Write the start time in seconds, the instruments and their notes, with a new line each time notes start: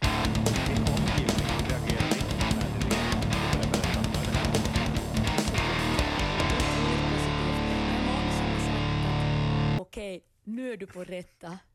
0.02 fingered electric bass D1, distorted electric guitar D2 A2 D3, kick, open hi-hat
0.24 fingered electric bass D1, distorted electric guitar D2 A2, kick
0.35 fingered electric bass D1, distorted electric guitar D2 A2, kick
0.46 snare, open hi-hat
0.53 fingered electric bass F1, distorted electric guitar F2 C3, kick
0.66 fingered electric bass D1, distorted electric guitar D2 A2, kick
0.75 fingered electric bass D1, distorted electric guitar D2 A2, kick
0.85 fingered electric bass D1, distorted electric guitar D2 A2, kick, open hi-hat
0.97 fingered electric bass D1, distorted electric guitar D2 A2, kick
1.06 fingered electric bass D1, distorted electric guitar D2 A2, kick
1.17 fingered electric bass D1, distorted electric guitar D2 A2, kick
1.26 fingered electric bass D1, distorted electric guitar D2 A2, snare, open hi-hat
1.35 fingered electric bass D1, distorted electric guitar D2 A2, kick
1.44 distorted electric guitar D#2 A#2
1.49 fingered electric bass D#1, overdriven electric guitar D#2, distorted electric guitar D#2 A#2, kick
1.54 distorted electric guitar D2 A2
1.59 fingered electric bass D1, overdriven electric guitar D2, distorted electric guitar D2 A2, kick
1.65 distorted electric guitar D2 A2
1.69 fingered electric bass D1, overdriven electric guitar D2, distorted electric guitar D2 A2, kick, open hi-hat
1.87 fingered electric bass D1, distorted electric guitar D2 A2, kick
1.97 fingered electric bass G#1, distorted electric guitar G#2 D#3, kick
2.09 muted distorted electric guitar stroke, muted fingered electric bass stroke, muted overdriven electric guitar stroke, snare, open hi-hat
2.19 fingered electric bass D1, distorted electric guitar D2 A2, kick
2.28 fingered electric bass D1, distorted electric guitar D2 A2, kick
2.39 fingered electric bass A1, distorted electric guitar A2 E3, kick
2.49 fingered electric bass D1, distorted electric guitar D2 A2, kick, open hi-hat
2.61 fingered electric bass D1, distorted electric guitar D2 A2, kick
2.81 fingered electric bass D1, distorted electric guitar D2 A2, kick
2.90 fingered electric bass D#1, distorted electric guitar D#2 A#2 D#3, snare, open hi-hat
3.12 fingered electric bass D1, distorted electric guitar D2 A2, kick
3.22 fingered electric bass D1, distorted electric guitar D2 A2, kick
3.30 fingered electric bass D1, distorted electric guitar D2 A2 D3, kick, open hi-hat
3.51 fingered electric bass D1, distorted electric guitar D2 A2, kick
3.62 fingered electric bass D1, distorted electric guitar D2 A2, kick
3.73 snare, open hi-hat
3.83 fingered electric bass F1, distorted electric guitar F2 C3, kick
3.93 fingered electric bass D1, distorted electric guitar D2 A2, kick
4.04 fingered electric bass D1, distorted electric guitar D2 A2, kick
4.12 fingered electric bass D1, distorted electric guitar D2 A2, kick, open hi-hat
4.23 fingered electric bass D1, distorted electric guitar D2 A2, kick
4.32 fingered electric bass D1, distorted electric guitar D2 A2, kick
4.36 overdriven electric guitar D2
4.42 fingered electric bass D1, distorted electric guitar D2 A2, kick
4.48 overdriven electric guitar D2 A2
4.52 fingered electric bass D1, distorted electric guitar D2 A2, snare, open hi-hat
4.57 overdriven electric guitar D2 A2
4.64 fingered electric bass D1, distorted electric guitar D2 A2, kick
4.73 fingered electric bass D#1, distorted electric guitar D#2 A#2, kick
4.84 fingered electric bass D1, distorted electric guitar D2 A2, kick
4.94 fingered electric bass D1, distorted electric guitar D2 A2, kick, open hi-hat
5.14 fingered electric bass D1, distorted electric guitar D2 A2, kick
5.24 fingered electric bass G#1, distorted electric guitar G#2 D#3, kick
5.36 muted fingered electric bass stroke, muted distorted electric guitar stroke, muted overdriven electric guitar stroke, snare, open hi-hat
5.45 fingered electric bass D1, distorted electric guitar D2 A2, kick
5.49 overdriven electric guitar A2
5.54 distorted electric guitar D#2 A#2 D#3
5.58 fingered electric bass D#1, kick
5.79 open hi-hat
5.96 fingered electric bass D1, distorted electric guitar D2 A2 D3, kick
6.16 fingered electric bass G1, distorted electric guitar G2 D3 G3, kick
6.36 fingered electric bass D1, distorted electric guitar D2 A2 D3, mid tom
6.50 kick
6.57 fingered electric bass D1, distorted electric guitar D2 A2, kick, crash
6.61 distorted electric guitar D3